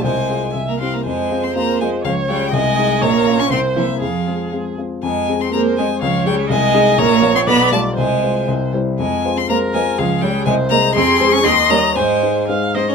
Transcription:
X:1
M:2/4
L:1/16
Q:1/4=120
K:Fm
V:1 name="Violin"
a4 z b c' b | a3 c' b2 a2 | f2 g2 a4 | b3 d' c'2 =e2 |
f4 z4 | a3 c' b2 a2 | f2 g2 a4 | b3 c' =b2 =a2 |
a4 z4 | a3 c' b2 a2 | f2 g2 a2 b2 | [K:Ab] c'3 d' c'2 b2 |
a4 z2 c d |]
V:2 name="Viola"
c4 =e2 f2 | c8 | d4 e4 | d4 c4 |
A6 z2 | z4 c4 | d4 e4 | d4 =d4 |
c6 z2 | z4 B4 | A4 c4 | [K:Ab] A4 e4 |
c4 f2 e2 |]
V:3 name="Grand piano"
C,,2 [CFA]2 C,,2 [C=EG]2 | F,,2 [CFA]2 [CFA]2 [CFA]2 | D,,2 [DFA]2 C,,2 [EA]2 | B,,,2 [B,DF]2 C,,2 [B,C=E]2 |
F,,2 [A,CF]2 [A,CF]2 [A,CF]2 | F,,2 [A,CA]2 [A,CA]2 [A,CA]2 | D,,2 [A,DA]2 C,,2 [A,EA]2 | B,,,2 [F,Fd]2 =B,,,2 [G,F=d]2 |
C,,2 [A,Fc]2 C,,2 [G,=Ec]2 | F,,2 [A,Fc]2 [A,Fc]2 [A,Fc]2 | D,,2 [A,Ad]2 C,,2 [A,Ae]2 | [K:Ab] F,,2 [A,Ac]2 E,,2 [G,Ed]2 |
A,,2 [A,Ec]2 [A,Ec]2 [A,Ec]2 |]
V:4 name="Cello"
A,4 z B, C B, | A,3 C B,2 A,2 | F,2 G,2 A,4 | B,3 D C2 =E,2 |
F,4 z4 | A,3 C B,2 A,2 | F,2 G,2 A,4 | B,3 C =B,2 =A,2 |
A,4 z4 | A,3 C B,2 A,2 | F,2 G,2 A,2 B,2 | [K:Ab] C3 D C2 B,2 |
A,4 z2 C D |]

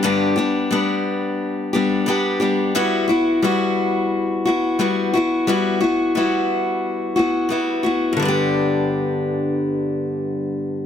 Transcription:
X:1
M:4/4
L:1/8
Q:1/4=88
K:G
V:1 name="Steel-string acoustic guitar"
[G,,D,G,B,DG] [G,B,DG] [G,B,DG]3 [G,B,DG] [G,B,DG] [G,B,DG] | [G,B,EF] [B,EF] [G,B,EF]3 [B,EF] [G,B,EF] [B,EF] | [G,B,EF] [B,EF] [G,B,EF]3 [B,EF] [G,B,EF] [B,EF] | [G,,D,G,B,DG]8 |]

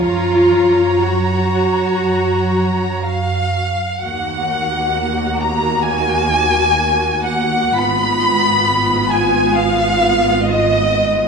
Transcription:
X:1
M:4/4
L:1/8
Q:1/4=65
K:F#
V:1 name="Violin section"
a6 e2 | [K:Ebm] g3 b a3 g | c'3 a f2 e2 |]
V:2 name="Violin section"
[ca]6 e2 | [K:Ebm] g3 b a3 g | c'3 a f2 e2 |]
V:3 name="Viola section"
E2 F4- F z | [K:Ebm] [B,G]8 | [CF]8 |]
V:4 name="Cello section" clef=bass
E,2 F,4- F, z | [K:Ebm] E,,8 | A,,8 |]
V:5 name="Double bass section" clef=bass
F,,8 | [K:Ebm] E,,8 | A,,,8 |]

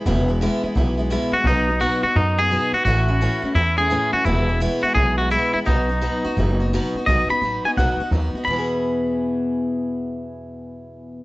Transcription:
X:1
M:4/4
L:1/8
Q:"Swing" 1/4=171
K:E
V:1 name="Clean electric guitar"
z6 z F | D2 F F D G2 F | F4 E G2 F | E2 z F G F E E |
D6 z2 | d b2 g f2 z2 | b8- | b8 |]
V:2 name="Steel-string acoustic guitar"
[E,,B,,E,G,B,E] [E,G,B,E] [E,,B,,E,G,B,E] [E,G,B,E] [E,G,B,E] [E,G,B,E] [E,,B,,E,G,B,E] [E,G,B,E] | [B,,F,B,DF] [B,DF] [B,,F,B,DF] [B,DF] [F,B,DF] [B,DF] [B,,F,B,DF] [B,DF] | [A,,E,A,CE] [A,CE] [A,,E,A,CE] [A,CE] [E,A,CE] [A,CE] [A,,E,A,CE] [A,CE] | [E,,B,,E,G,B,E] [E,G,B,E] [E,,B,,E,G,B,E] [E,G,B,E] [E,G,B,E] [E,G,B,E] [E,,B,,E,G,B,E] [E,G,B,E] |
[B,,F,B,DF] [B,DF] [B,,F,B,DF] [B,DF] [F,B,DF] [B,DF] [B,,F,B,DF] [B,DF] | [B,,F,B,DF] [B,DF] [F,B,DF] [B,DF] [B,,F,B,DF] [B,DF] [F,B,DF] [B,DF] | [E,,B,,E,B,EG]8- | [E,,B,,E,B,EG]8 |]
V:3 name="Upright bass" clef=bass
E,,,3 z B,,,3 z | B,,,3 z F,,3 z | A,,,3 z E,,3 z | E,,,3 z B,,,3 z |
B,,,3 z F,,,3 z | B,,, z A,,, z B,,, z D,, z | E,,8- | E,,8 |]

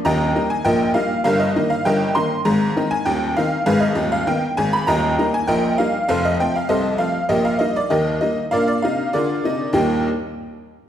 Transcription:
X:1
M:2/4
L:1/16
Q:1/4=99
K:Eb
V:1 name="Honky-tonk piano"
[egb]3 a [Beg]2 f2 | [Bf] e2 f [Beg]2 c'2 | b3 a g2 f2 | [A_cf] e2 f g2 a _c' |
[egb]3 a [Beg]2 f2 | [=Acf] e g f [Ace]2 f2 | [GBe] f e d [GBe]2 e2 | [Bdf] d f2 [ABd]4 |
[E,,B,,G,B,EGg]2 z6 |]
V:2 name="Honky-tonk piano" clef=bass
[E,,,E,,]2 [G,B,E]2 [B,,,B,,]2 [G,B,E]2 | [G,,,G,,]2 [E,B,E]2 [G,,,G,,]2 [E,B,E]2 | [A,,,A,,]2 [E,CE]2 [E,,,E,,]2 [E,CE]2 | [A,,,A,,]2 [E,,,E,,]2 [E,_CE]2 [A,,,A,,]2 |
[E,,,E,,]2 [G,B,E]2 [B,,,B,,]2 [G,B,E]2 | [F,,,F,,]2 [F,=A,C]2 [C,,C,]2 [F,A,C]2 | [B,,,B,,]2 [G,B,E]2 [E,,E,]2 [G,B,E]2 | [B,,D]2 [C,E]2 [D,F]2 [C,E]2 |
z8 |]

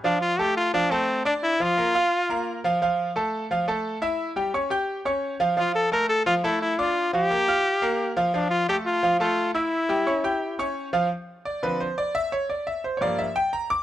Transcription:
X:1
M:4/4
L:1/8
Q:1/4=174
K:Dm
V:1 name="Grand piano"
[F,Ff]2 [A,Aa]2 [F,Ff] [A,Aa]2 [Ddd']- | [Ddd'] [F,Ff] [B,Bb] [Fff']2 [B,Bb]2 [F,Ff] | [F,Ff]2 [A,Aa]2 [F,Ff] [A,Aa]2 [Eee']- | [Eee'] [G,Gg] [^C^c^c'] [Ggg']2 [Ccc']2 [F,Ff] |
[F,Ff]2 [A,Aa]2 [F,Ff] [A,Aa]2 [Ddd']- | [Ddd'] [F,Ff] [B,Bb] [Fff']2 [B,Bb]2 [F,Ff] | [F,Ff]2 [A,Aa]2 [F,Ff] [A,Aa]2 [Eee']- | [Eee'] [G,Gg] [^C^c^c'] [Ggg']2 [Ccc']2 [F,Ff] |
z2 d [D,F,C=B] c d e ^c | d e c [G,,F,B,^cd] e g b d' |]
V:2 name="Trombone"
D F G F D C2 D | E F6 z | z8 | z8 |
F A B A F E E F- | F G6 z | D F G F2 F2 E- | E6 z2 |
z8 | z8 |]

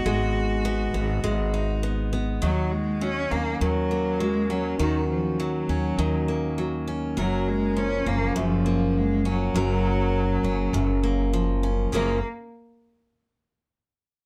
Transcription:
X:1
M:4/4
L:1/8
Q:"Swing 16ths" 1/4=101
K:F#
V:1 name="Steel-string acoustic guitar"
[G,B,D]2 B, B, G, D B, B, | [D,F]2 F, C D, A, F, C | [D,F]2 F, C D, A, F, C | [F,,A]2 E, C F,, A,2 C |
[F,,A]3 C F,, A, E, C | [F,,C,E,A,CA] z6 z |]
V:2 name="Cello" clef=bass
F6 z2 | F, G, C A, F,2 G, F, | D, E, F,4 z2 | F, G, C A, E,2 G, F,- |
F,6 z2 | A, z6 z |]
V:3 name="Upright bass" clef=bass
G,,,3 G,,, G,,,4 | D,,3 D,, D,,4 | D,,3 D,, D,,4 | F,,,3 F,,, F,,,4 |
F,,,3 F,,, F,,,4 | F,,, z6 z |]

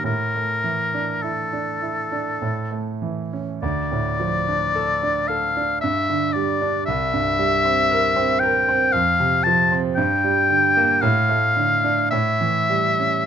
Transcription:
X:1
M:3/4
L:1/16
Q:1/4=55
K:Dm
V:1 name="Oboe"
B4 A6 z2 | d6 f2 e2 d2 | e6 g2 f2 a2 | g4 f4 e4 |]
V:2 name="Grand piano" clef=bass
A,, A, E, D E D E D A,, A, E, ^C | D,, A,, F, D A D A D G,, D, G, D | C,, G,, G, C B C B C F,, C, F, C | G,, G, D, B, A,, A, D, D A,, E, G, ^C |]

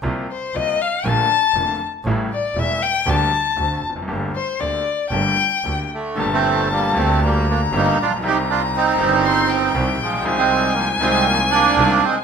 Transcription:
X:1
M:4/4
L:1/16
Q:1/4=118
K:Gm
V:1 name="Violin"
z2 c2 e2 f2 a6 z2 | z2 d2 =e2 g2 a6 z2 | z2 c2 d4 g6 z2 | a8 b8 |
b8 c'2 g6 | _a16 |]
V:2 name="Bandoneon"
z16 | z16 | z12 z2 [D,A,]2- | [D,A,] [A,C]3 [G,B,]2 [A,C]2 [G,B,]2 [B,D]2 [B,E]2 [DF]2 |
[EG]2 [DF]2 [CE]8 z2 [F,_A,]2- | [F,_A,] [A,C]3 [F,B,]2 [A,C]2 [F,B,]2 [B,D]4 [A,C]2 |]
V:3 name="Grand piano" clef=bass
[C,,C,F,B,F]2 z2 [C,,C,F,B,F]2 z2 [B,,,B,,D,A,B,F]2 z2 [F,,,F,,D,A,B,F]2 z2 | [A,,,A,,^C,G,A,=E]2 z2 [=E,,,=E,,C,G,A,E]2 z2 [D,,D,G,B,G]2 z2 [D,,D,A,=C^F]2 z/2 E,,/2 =F,,/2 ^F,,/2 | [G,,,G,,D,A,B,G]2 z2 [D,,D,A,B,G]2 z2 [G,,,G,,D,A,B,G]2 z2 [D,,D,A,B,G]2 z2 | [G,,,G,,B,,D,A,G]6 [D,,D,A,B,G]6 [G,,,G,,D,A,B,G]2 z/2 A,,,/2 B,,,/2 =B,,,/2 |
[C,,C,E,G,CG]6 [G,,,G,,E,G,CG]6 [C,,C,E,G,CG]2 z/2 A,,,/2 B,,,/2 =B,,,/2 | [C,,C,E,_A,CF]6 [C,,C,E,A,CF]6 [C,,C,E,A,CF]2 z2 |]
V:4 name="Double bass" clef=bass
C,,2 z2 C,,2 z2 B,,,2 z2 F,,,2 z2 | A,,,2 z2 =E,,,2 z2 D,,2 z2 D,,2 F,,,2 | G,,,2 z2 D,,2 z2 G,,,2 z2 D,,2 z2 | G,,,6 D,,6 G,,,2 B,,,2 |
C,,6 G,,,6 C,,2 B,,,2 | C,,6 C,,6 C,,2 z2 |]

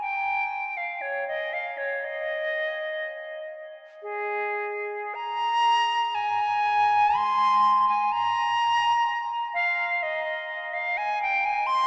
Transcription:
X:1
M:4/4
L:1/16
Q:1/4=61
K:Ab
V:1 name="Flute"
g3 f d e f d e6- e z | A4 b4 a4 c'3 a | b6 f2 e3 f a g a c' |]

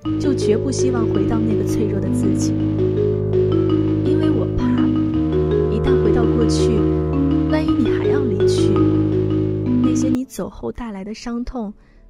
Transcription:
X:1
M:7/4
L:1/8
Q:1/4=166
K:G#m
V:1 name="Marimba"
D F G2 F E D D F D2 B, D D | D F G2 F E D D F D2 B, D D | D F G2 F E D D F D2 C D D | D F G2 F E D D F D2 B, D D |]
V:2 name="Double bass" clef=bass
G,,,12- G,,,2- | G,,,12- G,,,2 | D,,12- D,,2 | G,,,12- G,,,2 |]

